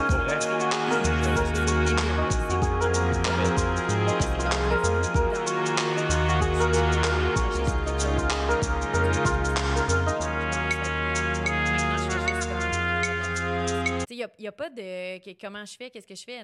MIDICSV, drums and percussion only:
0, 0, Header, 1, 2, 480
1, 0, Start_track
1, 0, Tempo, 631579
1, 70, Time_signature, 4, 2, 24, 8
1, 10683, End_track
2, 0, Start_track
2, 0, Title_t, "Drums"
2, 69, Note_on_c, 9, 36, 119
2, 77, Note_on_c, 9, 82, 41
2, 145, Note_off_c, 9, 36, 0
2, 153, Note_off_c, 9, 82, 0
2, 217, Note_on_c, 9, 82, 31
2, 293, Note_off_c, 9, 82, 0
2, 312, Note_on_c, 9, 82, 77
2, 388, Note_off_c, 9, 82, 0
2, 456, Note_on_c, 9, 82, 33
2, 532, Note_off_c, 9, 82, 0
2, 547, Note_on_c, 9, 39, 93
2, 555, Note_on_c, 9, 82, 42
2, 623, Note_off_c, 9, 39, 0
2, 631, Note_off_c, 9, 82, 0
2, 698, Note_on_c, 9, 82, 31
2, 774, Note_off_c, 9, 82, 0
2, 794, Note_on_c, 9, 82, 79
2, 870, Note_off_c, 9, 82, 0
2, 938, Note_on_c, 9, 82, 30
2, 1014, Note_off_c, 9, 82, 0
2, 1029, Note_on_c, 9, 36, 57
2, 1035, Note_on_c, 9, 82, 43
2, 1105, Note_off_c, 9, 36, 0
2, 1111, Note_off_c, 9, 82, 0
2, 1180, Note_on_c, 9, 82, 31
2, 1256, Note_off_c, 9, 82, 0
2, 1274, Note_on_c, 9, 82, 80
2, 1350, Note_off_c, 9, 82, 0
2, 1418, Note_on_c, 9, 82, 31
2, 1494, Note_off_c, 9, 82, 0
2, 1507, Note_on_c, 9, 39, 103
2, 1514, Note_on_c, 9, 82, 45
2, 1583, Note_off_c, 9, 39, 0
2, 1590, Note_off_c, 9, 82, 0
2, 1749, Note_on_c, 9, 36, 107
2, 1756, Note_on_c, 9, 82, 73
2, 1825, Note_off_c, 9, 36, 0
2, 1832, Note_off_c, 9, 82, 0
2, 1900, Note_on_c, 9, 82, 31
2, 1976, Note_off_c, 9, 82, 0
2, 1990, Note_on_c, 9, 36, 120
2, 1997, Note_on_c, 9, 82, 39
2, 2066, Note_off_c, 9, 36, 0
2, 2073, Note_off_c, 9, 82, 0
2, 2141, Note_on_c, 9, 82, 29
2, 2217, Note_off_c, 9, 82, 0
2, 2237, Note_on_c, 9, 82, 74
2, 2313, Note_off_c, 9, 82, 0
2, 2373, Note_on_c, 9, 36, 55
2, 2380, Note_on_c, 9, 82, 31
2, 2449, Note_off_c, 9, 36, 0
2, 2456, Note_off_c, 9, 82, 0
2, 2470, Note_on_c, 9, 39, 99
2, 2477, Note_on_c, 9, 82, 41
2, 2546, Note_off_c, 9, 39, 0
2, 2553, Note_off_c, 9, 82, 0
2, 2620, Note_on_c, 9, 82, 29
2, 2696, Note_off_c, 9, 82, 0
2, 2710, Note_on_c, 9, 36, 99
2, 2718, Note_on_c, 9, 82, 76
2, 2786, Note_off_c, 9, 36, 0
2, 2794, Note_off_c, 9, 82, 0
2, 2861, Note_on_c, 9, 82, 31
2, 2937, Note_off_c, 9, 82, 0
2, 2960, Note_on_c, 9, 82, 40
2, 3036, Note_off_c, 9, 82, 0
2, 3102, Note_on_c, 9, 82, 29
2, 3178, Note_off_c, 9, 82, 0
2, 3190, Note_on_c, 9, 36, 95
2, 3201, Note_on_c, 9, 82, 70
2, 3266, Note_off_c, 9, 36, 0
2, 3277, Note_off_c, 9, 82, 0
2, 3345, Note_on_c, 9, 82, 29
2, 3421, Note_off_c, 9, 82, 0
2, 3435, Note_on_c, 9, 39, 96
2, 3442, Note_on_c, 9, 82, 44
2, 3511, Note_off_c, 9, 39, 0
2, 3518, Note_off_c, 9, 82, 0
2, 3681, Note_on_c, 9, 82, 69
2, 3757, Note_off_c, 9, 82, 0
2, 3825, Note_on_c, 9, 82, 31
2, 3901, Note_off_c, 9, 82, 0
2, 3909, Note_on_c, 9, 36, 119
2, 3920, Note_on_c, 9, 82, 37
2, 3985, Note_off_c, 9, 36, 0
2, 3996, Note_off_c, 9, 82, 0
2, 4063, Note_on_c, 9, 82, 27
2, 4139, Note_off_c, 9, 82, 0
2, 4157, Note_on_c, 9, 82, 75
2, 4233, Note_off_c, 9, 82, 0
2, 4302, Note_on_c, 9, 82, 31
2, 4378, Note_off_c, 9, 82, 0
2, 4394, Note_on_c, 9, 39, 98
2, 4401, Note_on_c, 9, 82, 42
2, 4470, Note_off_c, 9, 39, 0
2, 4477, Note_off_c, 9, 82, 0
2, 4542, Note_on_c, 9, 82, 29
2, 4618, Note_off_c, 9, 82, 0
2, 4640, Note_on_c, 9, 82, 70
2, 4716, Note_off_c, 9, 82, 0
2, 4781, Note_on_c, 9, 82, 31
2, 4857, Note_off_c, 9, 82, 0
2, 4870, Note_on_c, 9, 36, 54
2, 4878, Note_on_c, 9, 82, 42
2, 4946, Note_off_c, 9, 36, 0
2, 4954, Note_off_c, 9, 82, 0
2, 5021, Note_on_c, 9, 82, 27
2, 5097, Note_off_c, 9, 82, 0
2, 5119, Note_on_c, 9, 82, 74
2, 5195, Note_off_c, 9, 82, 0
2, 5261, Note_on_c, 9, 82, 30
2, 5337, Note_off_c, 9, 82, 0
2, 5350, Note_on_c, 9, 39, 102
2, 5358, Note_on_c, 9, 82, 43
2, 5426, Note_off_c, 9, 39, 0
2, 5434, Note_off_c, 9, 82, 0
2, 5591, Note_on_c, 9, 36, 103
2, 5596, Note_on_c, 9, 82, 71
2, 5667, Note_off_c, 9, 36, 0
2, 5672, Note_off_c, 9, 82, 0
2, 5739, Note_on_c, 9, 82, 28
2, 5815, Note_off_c, 9, 82, 0
2, 5831, Note_on_c, 9, 36, 115
2, 5838, Note_on_c, 9, 82, 38
2, 5907, Note_off_c, 9, 36, 0
2, 5914, Note_off_c, 9, 82, 0
2, 5983, Note_on_c, 9, 82, 27
2, 6059, Note_off_c, 9, 82, 0
2, 6079, Note_on_c, 9, 82, 76
2, 6155, Note_off_c, 9, 82, 0
2, 6213, Note_on_c, 9, 36, 54
2, 6222, Note_on_c, 9, 82, 31
2, 6289, Note_off_c, 9, 36, 0
2, 6298, Note_off_c, 9, 82, 0
2, 6311, Note_on_c, 9, 39, 101
2, 6318, Note_on_c, 9, 82, 41
2, 6387, Note_off_c, 9, 39, 0
2, 6394, Note_off_c, 9, 82, 0
2, 6463, Note_on_c, 9, 82, 27
2, 6539, Note_off_c, 9, 82, 0
2, 6549, Note_on_c, 9, 36, 99
2, 6558, Note_on_c, 9, 82, 72
2, 6625, Note_off_c, 9, 36, 0
2, 6634, Note_off_c, 9, 82, 0
2, 6700, Note_on_c, 9, 82, 29
2, 6776, Note_off_c, 9, 82, 0
2, 6797, Note_on_c, 9, 82, 41
2, 6873, Note_off_c, 9, 82, 0
2, 6940, Note_on_c, 9, 82, 29
2, 7016, Note_off_c, 9, 82, 0
2, 7029, Note_on_c, 9, 36, 95
2, 7036, Note_on_c, 9, 82, 71
2, 7105, Note_off_c, 9, 36, 0
2, 7112, Note_off_c, 9, 82, 0
2, 7181, Note_on_c, 9, 82, 30
2, 7257, Note_off_c, 9, 82, 0
2, 7271, Note_on_c, 9, 39, 102
2, 7278, Note_on_c, 9, 82, 46
2, 7347, Note_off_c, 9, 39, 0
2, 7354, Note_off_c, 9, 82, 0
2, 7423, Note_on_c, 9, 82, 30
2, 7499, Note_off_c, 9, 82, 0
2, 7520, Note_on_c, 9, 82, 72
2, 7596, Note_off_c, 9, 82, 0
2, 7662, Note_on_c, 9, 82, 30
2, 7738, Note_off_c, 9, 82, 0
2, 7760, Note_on_c, 9, 82, 37
2, 7836, Note_off_c, 9, 82, 0
2, 7999, Note_on_c, 9, 82, 63
2, 8075, Note_off_c, 9, 82, 0
2, 8138, Note_on_c, 9, 75, 64
2, 8145, Note_on_c, 9, 82, 28
2, 8214, Note_off_c, 9, 75, 0
2, 8221, Note_off_c, 9, 82, 0
2, 8240, Note_on_c, 9, 82, 40
2, 8316, Note_off_c, 9, 82, 0
2, 8478, Note_on_c, 9, 82, 64
2, 8554, Note_off_c, 9, 82, 0
2, 8621, Note_on_c, 9, 82, 28
2, 8697, Note_off_c, 9, 82, 0
2, 8711, Note_on_c, 9, 75, 66
2, 8718, Note_on_c, 9, 82, 35
2, 8787, Note_off_c, 9, 75, 0
2, 8794, Note_off_c, 9, 82, 0
2, 8860, Note_on_c, 9, 82, 27
2, 8936, Note_off_c, 9, 82, 0
2, 8957, Note_on_c, 9, 82, 66
2, 9033, Note_off_c, 9, 82, 0
2, 9101, Note_on_c, 9, 82, 25
2, 9177, Note_off_c, 9, 82, 0
2, 9197, Note_on_c, 9, 82, 41
2, 9273, Note_off_c, 9, 82, 0
2, 9331, Note_on_c, 9, 75, 69
2, 9407, Note_off_c, 9, 75, 0
2, 9433, Note_on_c, 9, 82, 63
2, 9509, Note_off_c, 9, 82, 0
2, 9579, Note_on_c, 9, 82, 27
2, 9655, Note_off_c, 9, 82, 0
2, 9675, Note_on_c, 9, 82, 37
2, 9751, Note_off_c, 9, 82, 0
2, 9905, Note_on_c, 9, 75, 65
2, 9912, Note_on_c, 9, 82, 73
2, 9981, Note_off_c, 9, 75, 0
2, 9988, Note_off_c, 9, 82, 0
2, 10059, Note_on_c, 9, 82, 29
2, 10135, Note_off_c, 9, 82, 0
2, 10156, Note_on_c, 9, 82, 41
2, 10232, Note_off_c, 9, 82, 0
2, 10395, Note_on_c, 9, 82, 68
2, 10471, Note_off_c, 9, 82, 0
2, 10533, Note_on_c, 9, 75, 61
2, 10540, Note_on_c, 9, 82, 31
2, 10609, Note_off_c, 9, 75, 0
2, 10616, Note_off_c, 9, 82, 0
2, 10639, Note_on_c, 9, 82, 38
2, 10683, Note_off_c, 9, 82, 0
2, 10683, End_track
0, 0, End_of_file